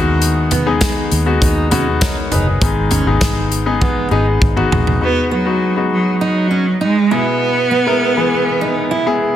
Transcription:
0.00 1.08 D#2 loud
0.00 0.78 D#3 medium
0.00 0.60 G#3 medium
0.00 0.60 B3 medium
0.00 0.60 D#4 medium
0.00 0.60 F#4 loud
0.22 closed hi-hat medium
0.51 0.66 B3 medium
0.51 closed hi-hat medium
0.51 floor tom medium
0.66 1.21 G#3 medium
0.66 1.21 B3 medium
0.66 1.21 D#4 medium
0.66 1.21 G#4 loud
0.81 kick loud
0.81 snare loud
0.81 closed hi-hat medium
1.12 1.40 D#2 medium
1.12 closed hi-hat medium
1.26 1.67 G#3 medium
1.26 1.67 B3 medium
1.26 1.67 D#4 medium
1.26 1.67 F#4 medium
1.41 2.27 D#2 loud
1.41 1.70 D#4 medium
1.41 kick medium
1.41 closed hi-hat medium
1.71 2.12 G#3 medium
1.71 2.12 B3 medium
1.71 1.86 C#4 medium
1.71 2.12 D#4 medium
1.71 2.12 F#4 medium
1.71 closed hi-hat medium
1.71 floor tom medium
2.01 2.16 D#4 medium
2.01 2.30 A#4 medium
2.01 2.30 C#5 medium
2.01 kick loud
2.01 snare loud
2.01 closed hi-hat loud
2.31 2.59 F#1 medium
2.31 2.46 D#4 medium
2.31 2.46 G#4 medium
2.31 2.46 B4 medium
2.31 closed hi-hat medium
2.31 floor tom medium
2.47 2.61 G#4 medium
2.61 3.03 G#1 loud
2.61 3.48 G#2 medium
2.61 3.48 D#3 medium
2.61 3.03 G#3 medium
2.61 3.03 B3 medium
2.61 3.03 D#4 medium
2.61 3.03 G#4 medium
2.61 kick loud
2.61 closed hi-hat medium
2.91 3.06 C#4 medium
2.91 closed hi-hat medium
2.91 floor tom medium
3.06 3.20 G#1 medium
3.06 3.61 G#3 medium
3.06 3.61 B3 medium
3.06 3.61 D#4 medium
3.06 3.61 G#4 medium
3.21 kick loud
3.21 snare loud
3.21 closed hi-hat medium
3.52 closed hi-hat medium
3.66 4.07 G#3 medium
3.66 4.07 B3 medium
3.66 4.07 D#4 medium
3.66 4.07 G#4 medium
3.81 4.10 B3 medium
3.81 kick loud
3.81 high tom soft
4.11 4.39 G#1 loud
4.11 4.52 G#3 medium
4.11 4.52 B3 medium
4.11 4.26 D#4 medium
4.11 4.52 D#4 medium
4.11 4.52 G#4 medium
4.42 4.69 G#1 medium
4.42 kick loud
4.56 4.97 G#3 medium
4.56 4.97 B3 medium
4.56 4.97 D#4 medium
4.56 4.97 F#4 medium
4.56 mid tom medium
4.71 4.99 A#1 medium
4.71 floor tom loud
4.87 floor tom medium
5.01 5.42 G#3 medium
5.01 5.42 B3 medium
5.01 5.30 B3 medium
5.01 5.42 D#4 medium
5.01 5.42 F#4 medium
5.31 5.88 F#3 medium
5.31 5.46 B3 medium
5.46 5.73 G#3 medium
5.46 5.73 B3 medium
5.46 5.74 D#4 medium
5.46 5.74 F#4 medium
5.76 6.85 G#3 medium
5.76 6.85 B3 medium
5.76 6.86 D#4 medium
5.76 6.86 F#4 medium
5.93 6.20 F#3 medium
6.21 6.79 F#3 medium
6.21 6.50 D#4 medium
6.51 6.65 C#4 medium
6.81 7.15 G#3 medium
6.81 6.95 D#4 medium
7.11 7.97 B2 medium
7.11 7.79 G#3 medium
7.11 7.79 B3 medium
7.11 9.35 B3 loud
7.11 7.26 E4 medium
7.11 7.80 E4 medium
7.11 7.80 G#4 medium
7.71 7.85 B3 medium
7.86 8.14 G#3 medium
7.86 8.14 B3 medium
7.86 8.14 E4 medium
7.86 8.14 A#4 medium
8.17 8.98 E3 medium
8.17 8.98 G#3 medium
8.17 8.98 B3 medium
8.17 8.98 G#4 medium
8.61 8.90 D#4 medium
8.91 9.05 E4 medium
9.06 9.35 G#3 medium
9.06 9.35 B3 medium
9.06 9.35 E4 medium
9.06 9.35 G#4 medium

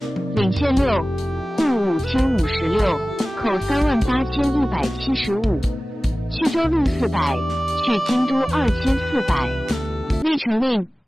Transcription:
0.00 0.74 C3 medium
0.00 0.76 C3 medium
0.00 0.74 A#3 medium
0.00 0.74 C4 medium
0.00 0.74 D#4 medium
0.00 0.77 D#4 medium
0.00 0.77 A#4 medium
0.00 0.74 D5 medium
0.00 0.78 D5 medium
0.16 high tom medium
0.37 mid tom medium
0.56 floor tom medium
0.74 1.39 F1 medium
0.74 3.96 F3 medium
0.74 3.98 F3 medium
0.74 3.97 C4 medium
0.74 3.97 E4 medium
0.74 3.98 E4 medium
0.74 3.98 G4 medium
0.74 3.98 A4 medium
0.74 kick loud
0.74 closed hi-hat medium
0.78 3.98 G4 medium
0.78 2.06 G4 medium
0.78 3.98 A4 medium
1.18 closed hi-hat medium
1.58 snare loud
1.58 closed hi-hat medium
1.99 2.79 E1 medium
1.99 closed hi-hat medium
2.04 2.42 B4 medium
2.18 kick medium
2.18 closed hi-hat soft
2.38 kick medium
2.38 closed hi-hat medium
2.43 3.27 A4 loud
2.79 3.10 G1 medium
2.79 kick medium
2.79 closed hi-hat medium
3.19 snare loud
3.19 closed hi-hat medium
3.26 4.08 G4 loud
3.41 muted fingered electric bass stroke soft
3.61 3.92 G1 medium
3.61 open hi-hat medium
3.81 kick medium
3.81 closed hi-hat medium
3.99 5.19 B1 loud
3.99 6.80 B2 medium
3.99 6.83 A3 medium
3.99 6.82 B3 medium
3.99 6.81 B3 medium
3.99 6.82 D#4 medium
3.99 kick loud
3.99 closed hi-hat medium
4.04 5.66 F#4 medium
4.04 6.83 A4 medium
4.04 6.83 C5 medium
4.44 closed hi-hat medium
4.83 snare loud
4.83 closed hi-hat medium
5.24 muted fingered electric bass stroke soft
5.24 closed hi-hat medium
5.43 5.59 C2 medium
5.43 kick medium
5.63 kick loud
5.63 closed hi-hat medium
6.04 6.35 A1 medium
6.04 kick medium
6.04 closed hi-hat medium
6.45 snare loud
6.45 closed hi-hat medium
6.64 6.80 C2 medium
6.82 7.78 E2 loud
6.82 9.23 E3 medium
6.82 10.07 E3 medium
6.82 9.24 B3 medium
6.82 10.07 D4 medium
6.82 9.25 D4 medium
6.82 6.92 F#4 medium
6.82 10.07 G4 medium
6.82 kick medium
6.82 open hi-hat medium
6.88 9.26 E5 medium
6.93 9.29 G4 medium
7.21 7.32 C#5 medium
7.27 8.53 D5 loud
7.27 closed hi-hat medium
7.49 snare soft
7.68 closed hi-hat medium
8.07 snare loud
8.07 clap medium
8.07 closed hi-hat medium
8.48 9.10 E2 medium
8.48 9.74 B4 loud
8.48 closed hi-hat medium
8.68 kick medium
8.68 closed hi-hat medium
8.87 kick loud
8.87 closed hi-hat medium
9.28 9.60 C2 medium
9.28 10.10 E3 soft
9.28 10.10 B3 medium
9.28 10.10 D4 soft
9.28 9.36 F4 soft
9.28 10.11 E5 medium
9.28 kick medium
9.28 closed hi-hat medium
9.36 10.14 G4 soft
9.69 10.00 D2 medium
9.69 10.22 A4 medium
9.69 snare loud
9.69 clap medium
9.69 closed hi-hat loud
10.07 10.22 D2 medium
10.07 10.22 D3 medium
10.07 10.22 A3 medium
10.07 10.22 C4 medium
10.07 kick loud
10.07 open hi-hat medium
10.11 10.22 F4 medium
10.11 10.22 E5 medium

